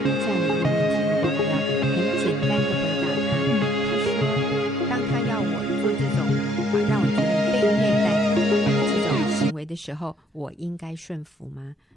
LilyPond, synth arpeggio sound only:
\new Staff \with { instrumentName = "Synth arpeggio sound" } { \clef bass \time 4/4 \key des \major \tempo 4 = 101 des16 r16 f'16 aes'16 des16 des16 des16 r16 f'16 aes'16 des16 des16 des16 r16 f'16 aes'16 | des16 des16 des16 r16 f'16 aes'16 des16 des16 des16 r16 f'16 aes'16 des16 des16 des16 r16 | f'16 aes'16 des16 des16 des16 r16 f'16 aes'16 des16 des16 des16 r16 f'16 aes'16 des16 des16 | des16 r16 f'16 aes'16 des16 des16 des16 r16 f'16 aes'16 des16 des'16 aes16 des16 f'16 des16 | }